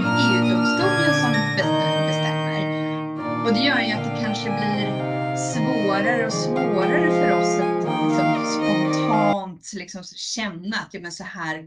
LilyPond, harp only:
<<
  \new Staff \with { instrumentName = "Harp" } { \time 6/8 \key bes \mixolydian \tempo 4. = 77 <bes d' bes'>2. | <bes ees' bes'>2. | <bes f' d''>2. | <c' c''>4. <c' c''>4. |
<aes c' c''>4. <aes c' c''>4. | <bes ees' g'>2. | }
  \new Staff \with { instrumentName = "Harp" } { \clef bass \time 6/8 \key bes \mixolydian bes,4. d4. | ees2. | bes,4. d4. | c4. ees4. |
f2. | ees2. | }
>>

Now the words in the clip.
det EU-domstolen som bestämmer. Och det gör ju att det kanske blir svårare och svårare för oss att liksom spontant liksom känna att ja, men så här